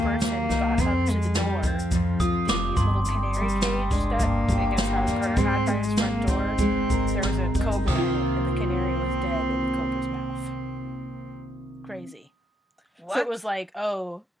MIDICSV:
0, 0, Header, 1, 6, 480
1, 0, Start_track
1, 0, Key_signature, -3, "minor"
1, 0, Tempo, 568720
1, 660, Time_signature, 4, 2, 24, 8
1, 3540, Tempo, 598205
1, 5460, Tempo, 645161
1, 6420, Tempo, 665927
1, 10991, End_track
2, 0, Start_track
2, 0, Title_t, "Glockenspiel"
2, 0, Program_c, 0, 9
2, 1858, Note_on_c, 0, 87, 90
2, 2104, Note_on_c, 0, 86, 87
2, 2105, Note_off_c, 0, 87, 0
2, 2324, Note_off_c, 0, 86, 0
2, 2335, Note_on_c, 0, 84, 81
2, 2682, Note_off_c, 0, 84, 0
2, 6418, Note_on_c, 0, 87, 59
2, 9393, Note_off_c, 0, 87, 0
2, 10991, End_track
3, 0, Start_track
3, 0, Title_t, "Cello"
3, 0, Program_c, 1, 42
3, 0, Note_on_c, 1, 58, 76
3, 174, Note_off_c, 1, 58, 0
3, 201, Note_on_c, 1, 58, 96
3, 684, Note_on_c, 1, 60, 94
3, 696, Note_off_c, 1, 58, 0
3, 928, Note_on_c, 1, 56, 90
3, 940, Note_off_c, 1, 60, 0
3, 1165, Note_on_c, 1, 55, 82
3, 1177, Note_off_c, 1, 56, 0
3, 1403, Note_on_c, 1, 53, 73
3, 1416, Note_off_c, 1, 55, 0
3, 2350, Note_off_c, 1, 53, 0
3, 2834, Note_on_c, 1, 55, 80
3, 3314, Note_on_c, 1, 56, 73
3, 3327, Note_off_c, 1, 55, 0
3, 3560, Note_on_c, 1, 58, 84
3, 3572, Note_off_c, 1, 56, 0
3, 4017, Note_off_c, 1, 58, 0
3, 4026, Note_on_c, 1, 58, 85
3, 4497, Note_on_c, 1, 60, 98
3, 4509, Note_off_c, 1, 58, 0
3, 4743, Note_on_c, 1, 56, 91
3, 4755, Note_off_c, 1, 60, 0
3, 4985, Note_on_c, 1, 58, 86
3, 4997, Note_off_c, 1, 56, 0
3, 5229, Note_on_c, 1, 60, 80
3, 5241, Note_off_c, 1, 58, 0
3, 6183, Note_off_c, 1, 60, 0
3, 6431, Note_on_c, 1, 60, 80
3, 8895, Note_off_c, 1, 60, 0
3, 10991, End_track
4, 0, Start_track
4, 0, Title_t, "Steel-string acoustic guitar"
4, 0, Program_c, 2, 25
4, 0, Note_on_c, 2, 51, 77
4, 0, Note_on_c, 2, 58, 62
4, 0, Note_on_c, 2, 63, 53
4, 0, Note_on_c, 2, 67, 59
4, 171, Note_off_c, 2, 58, 0
4, 181, Note_on_c, 2, 58, 56
4, 402, Note_off_c, 2, 63, 0
4, 413, Note_on_c, 2, 63, 54
4, 662, Note_on_c, 2, 41, 71
4, 709, Note_off_c, 2, 63, 0
4, 713, Note_off_c, 2, 51, 0
4, 713, Note_off_c, 2, 58, 0
4, 713, Note_off_c, 2, 67, 0
4, 1137, Note_on_c, 2, 53, 68
4, 1381, Note_on_c, 2, 60, 56
4, 1614, Note_off_c, 2, 41, 0
4, 1624, Note_on_c, 2, 41, 77
4, 1863, Note_on_c, 2, 65, 66
4, 2097, Note_off_c, 2, 53, 0
4, 2110, Note_on_c, 2, 53, 59
4, 2340, Note_off_c, 2, 41, 0
4, 2345, Note_on_c, 2, 43, 74
4, 2393, Note_off_c, 2, 65, 0
4, 2396, Note_off_c, 2, 53, 0
4, 2568, Note_off_c, 2, 43, 0
4, 2578, Note_on_c, 2, 43, 79
4, 3059, Note_on_c, 2, 55, 62
4, 3302, Note_off_c, 2, 60, 0
4, 3306, Note_on_c, 2, 62, 53
4, 3533, Note_off_c, 2, 43, 0
4, 3543, Note_on_c, 2, 43, 76
4, 3776, Note_on_c, 2, 67, 64
4, 3998, Note_off_c, 2, 55, 0
4, 4008, Note_on_c, 2, 55, 64
4, 4237, Note_off_c, 2, 62, 0
4, 4247, Note_on_c, 2, 62, 50
4, 4479, Note_off_c, 2, 55, 0
4, 4482, Note_on_c, 2, 56, 86
4, 4535, Note_off_c, 2, 43, 0
4, 4535, Note_off_c, 2, 67, 0
4, 4536, Note_off_c, 2, 62, 0
4, 4967, Note_on_c, 2, 60, 63
4, 5213, Note_on_c, 2, 63, 54
4, 5453, Note_off_c, 2, 56, 0
4, 5463, Note_on_c, 2, 56, 81
4, 5697, Note_on_c, 2, 70, 62
4, 5931, Note_off_c, 2, 60, 0
4, 5934, Note_on_c, 2, 60, 56
4, 6180, Note_off_c, 2, 63, 0
4, 6183, Note_on_c, 2, 63, 49
4, 6408, Note_on_c, 2, 48, 78
4, 6429, Note_off_c, 2, 56, 0
4, 6432, Note_on_c, 2, 51, 76
4, 6448, Note_off_c, 2, 60, 0
4, 6451, Note_on_c, 2, 58, 82
4, 6469, Note_off_c, 2, 63, 0
4, 6472, Note_on_c, 2, 60, 81
4, 6485, Note_off_c, 2, 70, 0
4, 6488, Note_on_c, 2, 65, 79
4, 9414, Note_off_c, 2, 48, 0
4, 9429, Note_off_c, 2, 51, 0
4, 9438, Note_off_c, 2, 58, 0
4, 9448, Note_off_c, 2, 60, 0
4, 9456, Note_off_c, 2, 65, 0
4, 10991, End_track
5, 0, Start_track
5, 0, Title_t, "Upright bass"
5, 0, Program_c, 3, 32
5, 0, Note_on_c, 3, 39, 81
5, 386, Note_off_c, 3, 39, 0
5, 417, Note_on_c, 3, 36, 76
5, 639, Note_off_c, 3, 36, 0
5, 660, Note_on_c, 3, 41, 86
5, 1825, Note_off_c, 3, 41, 0
5, 1859, Note_on_c, 3, 41, 81
5, 2079, Note_off_c, 3, 41, 0
5, 2095, Note_on_c, 3, 29, 88
5, 2317, Note_off_c, 3, 29, 0
5, 2337, Note_on_c, 3, 31, 83
5, 3741, Note_off_c, 3, 31, 0
5, 3774, Note_on_c, 3, 31, 87
5, 4211, Note_off_c, 3, 31, 0
5, 4242, Note_on_c, 3, 39, 81
5, 4462, Note_off_c, 3, 39, 0
5, 4482, Note_on_c, 3, 32, 87
5, 5666, Note_off_c, 3, 32, 0
5, 5696, Note_on_c, 3, 32, 66
5, 5915, Note_off_c, 3, 32, 0
5, 5940, Note_on_c, 3, 32, 81
5, 6160, Note_off_c, 3, 32, 0
5, 6180, Note_on_c, 3, 31, 80
5, 6404, Note_off_c, 3, 31, 0
5, 6418, Note_on_c, 3, 36, 74
5, 9393, Note_off_c, 3, 36, 0
5, 10991, End_track
6, 0, Start_track
6, 0, Title_t, "Drums"
6, 179, Note_on_c, 9, 82, 56
6, 183, Note_on_c, 9, 38, 95
6, 263, Note_off_c, 9, 82, 0
6, 267, Note_off_c, 9, 38, 0
6, 424, Note_on_c, 9, 38, 30
6, 426, Note_on_c, 9, 82, 49
6, 509, Note_off_c, 9, 38, 0
6, 511, Note_off_c, 9, 82, 0
6, 660, Note_on_c, 9, 36, 89
6, 660, Note_on_c, 9, 82, 61
6, 744, Note_off_c, 9, 36, 0
6, 745, Note_off_c, 9, 82, 0
6, 899, Note_on_c, 9, 82, 48
6, 984, Note_off_c, 9, 82, 0
6, 1032, Note_on_c, 9, 82, 45
6, 1117, Note_off_c, 9, 82, 0
6, 1138, Note_on_c, 9, 82, 61
6, 1141, Note_on_c, 9, 38, 99
6, 1222, Note_off_c, 9, 82, 0
6, 1225, Note_off_c, 9, 38, 0
6, 1377, Note_on_c, 9, 82, 47
6, 1380, Note_on_c, 9, 36, 77
6, 1462, Note_off_c, 9, 82, 0
6, 1464, Note_off_c, 9, 36, 0
6, 1513, Note_on_c, 9, 82, 45
6, 1598, Note_off_c, 9, 82, 0
6, 1616, Note_on_c, 9, 36, 80
6, 1616, Note_on_c, 9, 82, 62
6, 1700, Note_off_c, 9, 82, 0
6, 1701, Note_off_c, 9, 36, 0
6, 1857, Note_on_c, 9, 36, 67
6, 1860, Note_on_c, 9, 82, 48
6, 1941, Note_off_c, 9, 36, 0
6, 1944, Note_off_c, 9, 82, 0
6, 2096, Note_on_c, 9, 82, 60
6, 2100, Note_on_c, 9, 38, 102
6, 2181, Note_off_c, 9, 82, 0
6, 2184, Note_off_c, 9, 38, 0
6, 2336, Note_on_c, 9, 82, 47
6, 2337, Note_on_c, 9, 36, 91
6, 2421, Note_off_c, 9, 36, 0
6, 2421, Note_off_c, 9, 82, 0
6, 2577, Note_on_c, 9, 82, 63
6, 2661, Note_off_c, 9, 82, 0
6, 2816, Note_on_c, 9, 82, 46
6, 2900, Note_off_c, 9, 82, 0
6, 2945, Note_on_c, 9, 82, 46
6, 3029, Note_off_c, 9, 82, 0
6, 3053, Note_on_c, 9, 82, 63
6, 3056, Note_on_c, 9, 38, 99
6, 3137, Note_off_c, 9, 82, 0
6, 3140, Note_off_c, 9, 38, 0
6, 3300, Note_on_c, 9, 82, 47
6, 3301, Note_on_c, 9, 36, 81
6, 3385, Note_off_c, 9, 36, 0
6, 3385, Note_off_c, 9, 82, 0
6, 3541, Note_on_c, 9, 36, 77
6, 3542, Note_on_c, 9, 82, 66
6, 3621, Note_off_c, 9, 36, 0
6, 3622, Note_off_c, 9, 82, 0
6, 3774, Note_on_c, 9, 36, 72
6, 3778, Note_on_c, 9, 82, 46
6, 3854, Note_off_c, 9, 36, 0
6, 3858, Note_off_c, 9, 82, 0
6, 4007, Note_on_c, 9, 82, 61
6, 4010, Note_on_c, 9, 38, 99
6, 4087, Note_off_c, 9, 82, 0
6, 4091, Note_off_c, 9, 38, 0
6, 4243, Note_on_c, 9, 38, 32
6, 4245, Note_on_c, 9, 82, 49
6, 4323, Note_off_c, 9, 38, 0
6, 4325, Note_off_c, 9, 82, 0
6, 4367, Note_on_c, 9, 82, 47
6, 4447, Note_off_c, 9, 82, 0
6, 4481, Note_on_c, 9, 82, 56
6, 4482, Note_on_c, 9, 36, 90
6, 4561, Note_off_c, 9, 82, 0
6, 4562, Note_off_c, 9, 36, 0
6, 4722, Note_on_c, 9, 82, 46
6, 4802, Note_off_c, 9, 82, 0
6, 4857, Note_on_c, 9, 82, 44
6, 4937, Note_off_c, 9, 82, 0
6, 4965, Note_on_c, 9, 82, 57
6, 4967, Note_on_c, 9, 38, 95
6, 5045, Note_off_c, 9, 82, 0
6, 5047, Note_off_c, 9, 38, 0
6, 5210, Note_on_c, 9, 82, 44
6, 5212, Note_on_c, 9, 36, 84
6, 5290, Note_off_c, 9, 82, 0
6, 5292, Note_off_c, 9, 36, 0
6, 5458, Note_on_c, 9, 82, 60
6, 5460, Note_on_c, 9, 36, 75
6, 5532, Note_off_c, 9, 82, 0
6, 5534, Note_off_c, 9, 36, 0
6, 5694, Note_on_c, 9, 36, 71
6, 5695, Note_on_c, 9, 82, 49
6, 5768, Note_off_c, 9, 36, 0
6, 5770, Note_off_c, 9, 82, 0
6, 5824, Note_on_c, 9, 82, 42
6, 5898, Note_off_c, 9, 82, 0
6, 5934, Note_on_c, 9, 82, 52
6, 5938, Note_on_c, 9, 38, 96
6, 6009, Note_off_c, 9, 82, 0
6, 6012, Note_off_c, 9, 38, 0
6, 6175, Note_on_c, 9, 82, 47
6, 6177, Note_on_c, 9, 36, 76
6, 6250, Note_off_c, 9, 82, 0
6, 6251, Note_off_c, 9, 36, 0
6, 6303, Note_on_c, 9, 82, 52
6, 6377, Note_off_c, 9, 82, 0
6, 6419, Note_on_c, 9, 49, 67
6, 6420, Note_on_c, 9, 36, 85
6, 6491, Note_off_c, 9, 49, 0
6, 6492, Note_off_c, 9, 36, 0
6, 10991, End_track
0, 0, End_of_file